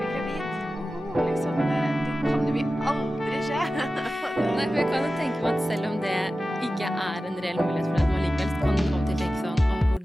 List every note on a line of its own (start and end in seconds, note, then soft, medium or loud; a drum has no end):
0.00 1.15 E3 medium
0.00 1.54 E3 medium
0.00 1.54 G3 medium
0.00 1.16 B3 medium
0.00 1.16 D4 medium
0.00 1.17 F#4 medium
0.00 0.35 G4 medium
0.00 1.18 G4 medium
0.00 1.60 G#4 medium
0.00 1.19 A4 medium
0.00 0.33 F#5 medium
0.00 1.53 F#5 medium
0.00 1.54 A5 medium
0.00 1.54 D6 medium
0.39 0.75 F#4 medium
1.15 1.51 E3 medium
1.15 1.52 B3 medium
1.15 1.52 D4 medium
1.15 1.52 F#4 medium
1.15 1.52 G4 medium
1.15 1.53 A4 loud
1.57 2.09 D3 medium
1.57 2.10 A3 medium
1.57 2.10 C#4 medium
1.57 2.19 E4 loud
1.57 2.10 E4 medium
1.57 3.95 F#4 medium
1.57 2.11 F#4 medium
1.57 3.95 E5 medium
1.57 3.95 C#6 medium
1.57 3.95 D6 medium
2.22 3.52 D3 medium
2.22 3.53 A3 medium
2.22 3.53 C#4 medium
2.22 3.54 E4 medium
2.22 2.37 F#4 medium
2.22 3.54 A4 medium
2.80 3.01 A4 medium
3.20 3.55 A4 medium
3.59 4.75 F#4 medium
3.98 4.77 A4 medium
3.98 4.77 A5 medium
3.98 4.77 B5 medium
3.98 4.78 D#6 medium
4.36 4.71 B2 medium
4.36 4.73 G3 medium
4.36 4.72 A3 medium
4.36 4.72 D4 medium
4.36 4.73 D#4 medium
4.76 5.29 E3 medium
4.76 7.95 E3 medium
4.76 7.95 G3 medium
4.76 5.30 B3 medium
4.76 5.30 D4 medium
4.76 5.30 F#4 medium
4.76 5.30 G4 medium
4.76 5.31 A4 loud
4.76 7.95 F#5 medium
4.76 7.95 A5 medium
4.76 9.97 D6 medium
4.81 5.40 E4 medium
5.42 6.73 E3 medium
5.42 6.73 B3 medium
5.42 6.73 D4 medium
5.42 5.58 F#4 medium
5.42 6.74 G4 medium
5.42 6.74 A4 medium
5.42 6.74 F#5 medium
6.01 6.22 G4 medium
6.40 6.75 G4 medium
6.80 7.15 F#4 medium
7.57 7.92 E3 medium
7.57 7.93 B3 medium
7.57 7.93 D4 medium
7.57 7.93 F#4 medium
7.57 7.94 G4 medium
7.57 7.94 B4 medium
7.98 8.55 D2 loud
7.98 8.50 D3 medium
7.98 8.51 A3 medium
7.98 8.51 C#4 medium
7.98 8.59 E4 loud
7.98 8.51 E4 medium
7.98 9.97 F#4 medium
7.98 8.51 F#4 medium
7.98 9.97 E5 medium
7.98 9.97 C#6 medium
7.98 kick loud
7.98 closed hi-hat medium
8.38 closed hi-hat medium
8.61 9.34 C#2 medium
8.61 9.92 A3 medium
8.61 9.92 C#4 medium
8.61 9.92 D4 medium
8.61 9.93 E4 medium
8.61 9.93 F#4 medium
8.61 8.77 F#4 medium
8.77 snare loud
8.77 closed hi-hat medium
9.18 9.41 A4 medium
9.18 closed hi-hat medium
9.57 9.95 A4 medium
9.57 kick medium
9.57 closed hi-hat medium
9.81 kick medium